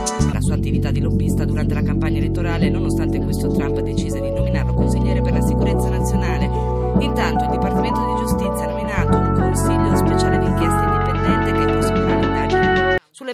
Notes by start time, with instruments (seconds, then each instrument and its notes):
Already playing: grand piano F#3 A3 B3 D4 A4, harp F#4 F#5 B5, string section A4 D5 B5
0.07 cabasa
0.19 fingered electric bass D2, muted conga, cabasa
0.33 fingered electric bass F#1, string section A4 F#5 E6, closed hi-hat, downlifter, muted conga
0.45 grand piano F#3 A3 C#4 E4 A4, high conga
0.60 closed hi-hat, cabasa
0.74 closed hi-hat, muted conga
0.87 closed hi-hat, cabasa
0.99 grand piano F#3 A3 C#4 E4 A4
1.14 closed hi-hat, high conga, cabasa
1.26 grand piano F#3 A3 C#4 E4 A4, closed hi-hat, muted conga
1.37 grand piano F#3 A3 C#4, harp E4, closed hi-hat
1.41 grand piano E4 A4, cabasa
1.68 closed hi-hat, muted conga, cabasa
1.82 closed hi-hat, high conga
1.95 harp E4, closed hi-hat, cabasa
2.09 cabasa
2.22 harp F#4, closed hi-hat, muted conga, cabasa
2.36 closed hi-hat, cabasa
2.49 harp E4, closed hi-hat, cabasa
2.60 grand piano F#3 A3 C#4 E4, muted conga, high conga
2.64 grand piano A4
2.76 closed hi-hat, cabasa
2.90 closed hi-hat, cabasa
3.04 harp E5, closed hi-hat, cabasa
3.15 grand piano F#3 A3 C#4 E4 A4, muted conga
3.30 closed hi-hat, high conga, cabasa
3.42 grand piano F#3 A3 C#4 E4 A4, closed hi-hat
3.53 grand piano F#3 A3
3.57 grand piano C#4 E4 A4, harp A5, closed hi-hat, muted conga, cabasa
3.72 cabasa
3.85 closed hi-hat, cabasa
3.98 closed hi-hat, high conga, cabasa
4.11 harp C#5, closed hi-hat, muted conga, cabasa
4.26 cabasa
4.38 fingered electric bass B1, string section B4 A5 D6, closed hi-hat, cabasa
4.52 closed hi-hat, muted conga, cabasa
4.66 closed hi-hat, cabasa
4.77 grand piano F#3 A3 B3 D4, high conga
4.81 grand piano A4
4.93 closed hi-hat, cabasa
5.06 closed hi-hat, muted conga, cabasa
5.19 closed hi-hat, cabasa
5.31 grand piano F#3 A3 B3 D4 A4
5.46 closed hi-hat, muted conga, high conga, cabasa
5.59 grand piano F#3 A3 B3 D4, closed hi-hat, cabasa
5.63 grand piano A4
5.70 grand piano F#3 A3 B3, harp F#4, closed hi-hat
5.74 grand piano D4 A4, cabasa
6.00 closed hi-hat, muted conga, cabasa
6.14 closed hi-hat, high conga, cabasa
6.27 harp F#4, closed hi-hat, cabasa
6.42 muted conga, cabasa
6.54 harp A4, closed hi-hat, cabasa
6.68 closed hi-hat, cabasa
6.81 harp F#4, closed hi-hat, cabasa
6.94 grand piano F#3 A3 B3 D4 A4, muted conga, high conga
7.08 closed hi-hat, cabasa
7.22 closed hi-hat, cabasa
7.35 harp F#5, closed hi-hat, muted conga, cabasa
7.47 grand piano F#3 A3 B3 D4 A4
7.63 closed hi-hat, high conga, cabasa
7.74 grand piano F#3 A3 B3 D4 A4, closed hi-hat, cabasa
7.86 grand piano F#3 A3 B3, harp B5, closed hi-hat
7.90 grand piano D4 A4, muted conga, cabasa
8.03 cabasa
8.16 closed hi-hat, cabasa
8.30 closed hi-hat, muted conga, high conga, cabasa
8.44 harp D5, closed hi-hat, cabasa
8.58 cabasa
8.71 closed hi-hat, cabasa
8.84 closed hi-hat, muted conga, cabasa
8.98 fingered electric bass F#1, string section A4 F#5 E6, flute A4, closed hi-hat, muted conga, cabasa
9.09 grand piano F#3 A3 C#4 E4 A4, high conga
9.25 closed hi-hat, cabasa
9.38 flute F#4, closed hi-hat, muted conga, cabasa
9.52 flute E4, closed hi-hat, cabasa
9.64 grand piano F#3 A3 C#4 E4 A4
9.80 closed hi-hat, high conga, cabasa
9.90 grand piano F#3 A3 C#4 E4 A4, flute F#4, closed hi-hat, muted conga, cabasa
10.02 grand piano F#3 A3 C#4
10.06 harp E4, grand piano E4 A4, flute F#4, closed hi-hat, cabasa
10.33 closed hi-hat, muted conga, cabasa
10.47 flute E4, closed hi-hat, high conga, cabasa
10.60 harp E4, flute G#4, closed hi-hat, cabasa
10.74 cabasa
10.87 harp F#4, closed hi-hat, muted conga, cabasa
11.01 closed hi-hat, cabasa
11.14 harp E4, flute A4, closed hi-hat, cabasa
11.26 grand piano F#3 A3 C#4 E4 A4, muted conga, high conga
11.42 closed hi-hat, cabasa
11.55 closed hi-hat, cabasa
11.68 harp E5, closed hi-hat, cabasa
11.80 grand piano F#3 A3 C#4 E4 A4, muted conga
11.96 closed hi-hat, high conga, cabasa
12.07 grand piano F#3 A3 C#4 E4, closed hi-hat, cabasa
12.11 grand piano A4
12.19 grand piano F#3 A3 C#4, muted conga
12.23 grand piano E4 A4, harp A5, closed hi-hat, cabasa
12.37 cabasa
12.50 flute F#4, closed hi-hat, cabasa
12.63 closed hi-hat, high conga, cabasa
12.76 harp C#5, closed hi-hat, muted conga, cabasa
12.91 cabasa